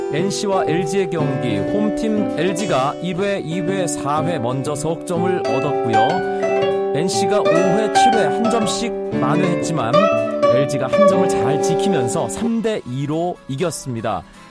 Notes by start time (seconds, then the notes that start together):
Already playing: D3 F4 G4 B4
0.18 D3 B3
0.52 G4
0.68 D3
1.18 D2 D3 C4 D4 F#4
1.50 D4
1.67 D3 F#4
2.16 A2 C4
2.48 E4
2.59 F#4
2.67 D3
3.17 D2 F#4
3.51 D4
3.67 D3 F#4
4.17 A2 C4
4.50 F#4
4.66 D3
5.16 A2 G4
5.44 C#4 E5
5.67 E3 G4
5.93 G5
6.09 F#5
6.17 E2 G3
6.43 E5
6.48 G4
6.56 C5
6.62 E3 C#5
7.13 A2 G4
7.45 B3 E5
7.55 C#4
7.64 E3 G4
7.95 G5
8.12 E2 G3 F#5
8.44 G4 E5
8.61 E3 C#5
9.11 D2 D3 A3 D4 F#4
9.35 B4
9.43 D4 C5
9.61 D3 F#4
9.93 E5
10.12 A2 A3
10.43 F#4 D5
10.60 D3
10.93 C#5
11.09 A2 E3 G3 C#4 G4
11.42 C#4
11.59 E3 G4
12.08 E2 G3
12.44 G4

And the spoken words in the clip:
NC와 LG의 경기 홈팀 LG가 1회, 2회, 4회 먼저 석점을 얻었고요. NC가 5회, 7회 한 점씩 만회했지만 LG가 한 점을 잘 지키면서 3대 2로 이겼습니다.